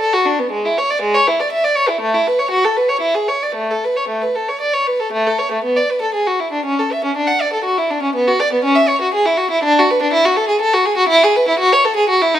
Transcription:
violin
0.00 A4
0.13 F#4
0.25 D4
0.39 B3
0.51 G#3
0.65 E4
0.78 C#5
0.90 D5
1.01 G#3
1.14 C#5
1.27 E4
1.40 D5
1.52 E5
1.64 D5
1.76 C#5
1.88 E4
2.01 A3
2.14 E4
2.27 B4
2.39 C#5
2.51 F#4
2.64 A4
2.77 B4
2.89 C#5
3.01 E4
3.14 G#4
3.28 C#5
3.43 D5
3.55 A3
3.71 A4
3.84 B4
3.96 C#5
4.08 A3
4.22 B4
4.35 A4
4.49 C#5
4.61 D5
4.74 C#5
4.87 B4
5.00 A4
5.12 A3
5.26 A4
5.38 C#5
5.52 A3
5.64 B3
5.76 D5
5.90 B4
6.02 A4
6.14 G#4
6.27 F#4
6.39 E4
6.52 D4
6.65 C#4
6.79 A4
6.92 E5
7.04 C#4
7.16 D4
7.27 F#5
7.41 D5
7.53 A4
7.64 F#4
7.78 E4
7.90 D4
8.02 C#4
8.15 B3
8.27 F#4
8.40 D5
8.53 B3
8.64 C#4
8.75 E5
8.88 C#5
9.01 F#4
9.14 G#4
9.26 E4
9.37 F#4
9.51 E4
9.63 D4
9.79 F#4
9.90 B4
10.02 D4
10.13 E4
10.25 F#4
10.36 A4
10.48 G#4
10.61 A4
10.73 F#4
10.85 G#4
10.97 F#4
11.08 E4
11.23 G#4
11.36 B4
11.48 E4
11.59 F#4
11.72 C#5
11.85 A4
11.96 G#4
12.09 F#4
12.22 E4
12.34 D#4

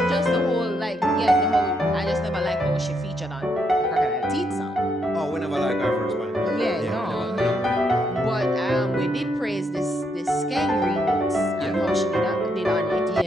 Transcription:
grand piano
Already playing: F2
0.00 B4
0.12 D5
0.26 F3 A3 C4 C5
1.02 F#2 A3 D4 A5
1.28 F#5
1.53 F#5
1.80 E2 E3 G3 E4 D5
2.07 C5
2.34 C5
2.47 E5
2.60 D2 D5
3.42 F#3 A3 F#4 A4 D5
3.56 G4 E5
3.70 A4 F#5
3.84 B4 G5
3.96 A4 F#5
4.23 G2 B4 G5
4.50 G3
4.76 G2 A4 F#5
5.03 G3 G4 E5
5.30 G2
5.56 G3 F#4 D5
5.70 D4 B4
5.82 A2 F#4 C5
6.10 A3
6.35 A2 F#4 D5
6.48 D4 B4
6.60 A3 F#4 C5
6.88 A2
7.13 A3
7.38 B2 G4 D5
7.64 B3 B4 G5
7.77 G4 E5
7.90 B2 A4 F#5
8.16 C3 A4 E5
8.41 C4 F#4 D5
8.68 C3 E4 C5
8.94 D3 D4 B4
9.23 D4
9.48 D3
9.75 D3 F#4 D5
10.02 D4
10.27 D3 A4 F#5
10.56 G2 B4 G5
10.69 C5 A5
10.82 G3 B4 G5
10.96 G4 E5
11.07 G2 A4 F#5
11.20 F#4 D5
11.35 G3 G4 E5
11.62 G2
11.74 E4 C5
11.87 G3 F#4 D5
12.13 A2 F#4 C5
12.41 A3
12.65 A2 F#4 D5
12.90 A3 F#4 D5
13.16 A2 G4 E5

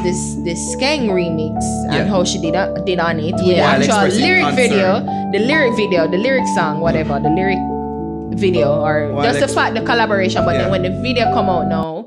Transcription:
grand piano
Already playing: D2 A5
0.07 D3
0.37 D4
0.67 B4
0.99 F#3
1.10 E5
1.27 A2
1.56 D2 F#5
1.88 D3
2.16 D4
2.44 B4 D5
2.76 F#3
3.06 A2
3.33 G2 E5
3.66 G3
3.94 B4
4.22 D4 F#5
4.52 G3
4.82 D3
5.08 G3 G5
5.40 D3
5.52 B5
5.69 B4
5.97 D4
6.26 G3
6.39 A5
6.56 D3
6.84 D2
7.13 D3
7.25 F#5
7.41 C#4
7.70 A4
7.98 E3
8.28 A2
8.56 D3 D5
8.88 A2
9.17 C#4
9.49 A4
9.80 E3
10.11 A2
10.36 G1 E5
10.68 C#3
10.97 B3
11.25 G4 F#5
11.59 G3

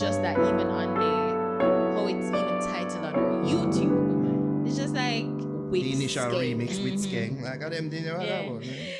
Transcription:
grand piano
Already playing: G2 C#5
0.35 F#3 B3 E4 A4 B4
0.96 A4
1.60 F#3 B3 E4 A4 C#5
2.33 D5
3.14 F#3 B3 E4 A4 C#5
3.42 G1
3.51 D2
3.59 E3
3.67 G3
3.75 B3
3.83 D4
3.90 B4

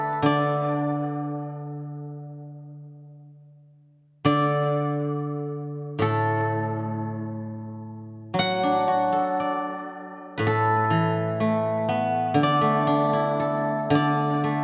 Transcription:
guzheng
Already playing: D3 A4 B4 D5 E5
0.22 D3 D5
4.25 D3 D5
5.99 A2 A4
8.34 F#3
8.39 F#5
8.63 D4
8.88 F#4
9.12 A4
9.39 D5 F5
9.63 E5
10.38 A2 B4
10.47 A4
10.90 E3
11.40 A3
11.89 B3
12.34 D3
12.43 D5
12.61 A3
12.87 D4
13.13 E4
13.40 A4
13.90 D3
13.95 D5
14.44 A3

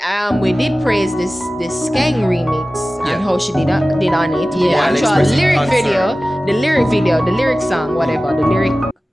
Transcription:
grand piano
0.30 B1 F#5
0.45 D#4
0.58 D#5
0.72 D#4
0.86 B5
1.13 F#4
1.41 B5
1.69 F#4
1.81 D#4
1.94 B1 G#5
2.22 E5
2.47 C#6
2.74 G#4
3.00 C#6
3.28 G#4
3.55 F#1 F#5
3.66 D#4
3.81 D#5
3.94 D#4
4.08 B5
4.33 F#4
4.61 B5
4.88 F#4
5.01 D#4
5.15 F#1 F#5
5.41 E5
5.68 A#5
5.95 F#4
6.22 A#5
6.49 F#4
6.76 B1 B5
6.90 D#4 D#5
7.05 B5
7.19 D#4 C#6
7.33 B5
7.47 D#5
7.61 F#4
7.74 G#4
7.89 F#4
8.02 B5
8.16 F#5
8.28 D#4 D#5
8.42 A#1 C#6
8.56 C#4 E5
8.69 C#6
8.82 C#4 D#6

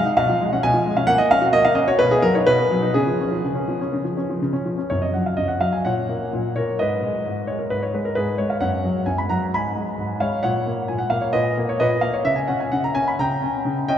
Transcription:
grand piano
0.05 D#4
0.17 B2 F5
0.29 F3
0.41 G#3
0.52 C#4 F#5
0.63 B2 G#5
0.74 F3
0.86 G#3
0.97 C#4 F5
1.07 A#3 F#5
1.18 A#3 D#5
1.31 C#4 F5
1.42 F#4
1.53 A#3 D#5
1.65 A#3 F5
1.75 C#4 D#5
1.87 F#4 C#5
1.99 B2 B4
2.11 B3 G#4
2.22 F#3 A#4
2.35 D#4 C#5
2.47 B2 B4
2.58 B3
2.71 F#3
2.82 D#4
2.94 C#3 G#4
3.07 F3
3.20 C#4
3.31 F3
3.44 C#3
3.55 C#4
3.68 F3
3.81 C#4
3.93 C#3
4.05 F3
4.17 C#4
4.29 F3
4.42 C#3
4.53 C#4
4.66 F3
4.78 C#4
4.90 F#2 C#5
5.02 D#5
5.13 F#3 F#5
5.26 F5
5.37 F#2 D#5
5.48 F#5
5.60 F#3 F5
5.72 G#5
5.85 A#2 C#5 F#5
6.09 A#3
6.33 A#2
6.56 A#3 A#4 C#5
6.79 G#2 B4 D#5
7.03 G#3
7.26 G#2
7.47 G#3 C#5
7.59 A#4
7.70 G#2 B4
7.83 C#5
7.94 G#3 B4
8.05 A#4
8.15 G#2 G#4 B4
8.38 G#3 C#5
8.50 F5
8.61 F#2 C#5 F#5
8.84 F#3
9.06 F#2 G#5
9.18 B5
9.30 F#3 F#5 A#5
9.54 G#2 G#5 B5
9.75 G#3
9.98 G#2
10.20 G#3 C#5 F5
10.43 A#2 C#5 F#5
10.66 A#3
10.88 A#2 G#5
10.98 F#5
11.10 A#3 F5
11.21 C#5
11.33 A#2 B4 D#5
11.57 A#3
11.69 C#5
11.80 A#2 B4 D#5
12.01 A#3 F5
12.14 C#5
12.25 C#3 E5
12.36 G#5
12.48 C#4 F#5
12.60 G#5
12.72 C#3 F#5
12.84 A#5
12.95 C#4 G#5
13.08 B5
13.19 C#3 G5 A#5
13.43 C#4
13.65 C#3
13.88 C#4 D#5 G5

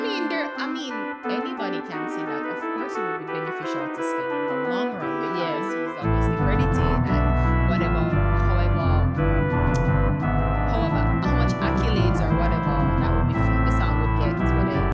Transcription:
pipe organ
Already playing: D4 C5
0.56 C4
0.90 D4 B4
1.24 B3 A4
1.41 C4
1.58 D4 G4
1.92 D#4 F#4
2.09 G4
2.26 A4
2.44 B4
2.61 E4 A4
2.79 G4
2.94 F#4 A4
3.27 G4 B4
3.46 F#4
3.63 E4 C5
3.79 D#4
3.97 E4 B4
4.30 D4
4.49 C4
4.65 B3
5.00 E4 G4
5.52 A4
5.69 B4
5.86 C5
6.03 A1 A2 E4 A4
6.39 G1 G2 B3
6.57 F1 F2
6.74 E1 E2 C4
7.08 B1 B2 D4 E5
7.44 E4
7.78 A1 A2 F4
8.12 G1 G2 D5
8.82 F1 F2
9.17 G1 G2 E4 B4
9.52 E1 E2 D4
9.69 F1 F2
9.87 G1 G2 C4
10.21 G#1 G#2 B3 E5
10.39 C4
10.56 D4
10.75 E4
10.91 A1 A2 D4
11.08 C4
11.24 B1 B2 D4 D5
11.61 C2 C3 E4
11.77 B1 B2
11.96 A1 A2 F4
12.12 G#1 G#2
12.30 A1 A2 E4 C5
12.65 G1 G2
12.82 F1 F2
13.00 E1 E2
13.34 A1 A2 C4 E5
13.87 D4
14.05 E4
14.22 F4
14.39 B1 B2 E4 G4 E5
14.74 F#1 F#2 D5

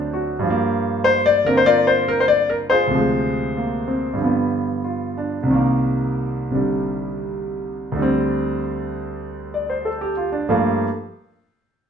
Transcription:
grand piano
Already playing: D2 D3 F#3 C4 D4
0.13 F#4
0.39 G2 F3
0.50 A#3
1.04 C5
1.26 D5
1.45 D3 A#3 C4 A#4
1.57 C5
1.66 F4 A#4 D5
1.87 C5
2.08 A#4
2.20 C5
2.28 D5
2.50 A#4
2.70 F4 G#4 C5
2.87 D2 C3
2.94 F3 G#3
3.57 A#3
3.88 C4
4.14 G2 D3
4.21 F3 B3
4.84 F4
5.18 D4
5.43 C2 C3
5.50 D#3 A#3
6.51 C3 D3 G3
7.92 D2 D3
7.99 G3 C4
9.54 D5
9.70 C5
9.85 A4
10.01 G4
10.17 F4
10.32 D4
10.49 G2 F3 A3 A#3

